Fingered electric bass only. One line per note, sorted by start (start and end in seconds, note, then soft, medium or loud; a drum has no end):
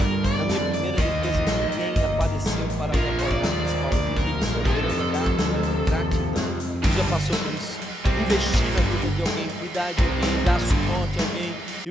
0.00 0.47 G2 medium
0.49 0.96 F2 medium
0.98 1.45 D#2 medium
1.47 1.69 A#1 medium
1.70 muted fingered electric bass stroke soft
1.96 2.43 G1 medium
2.44 2.92 A1 medium
2.94 3.41 A#1 medium
3.43 3.90 D#2 medium
3.92 4.39 D2 medium
4.42 4.88 A#1 medium
4.91 5.38 F2 medium
5.39 5.85 D2 medium
5.87 6.34 D#2 medium
6.37 6.83 F2 medium
6.84 7.07 G1 loud
7.08 7.31 G1 medium
8.05 8.50 C2 medium
8.54 8.76 A#1 medium
8.77 9.00 G1 loud
9.02 9.25 G1 medium
9.99 10.43 C2 loud
10.47 10.69 A#1 medium
10.71 10.93 G1 medium
10.97 11.18 G1 medium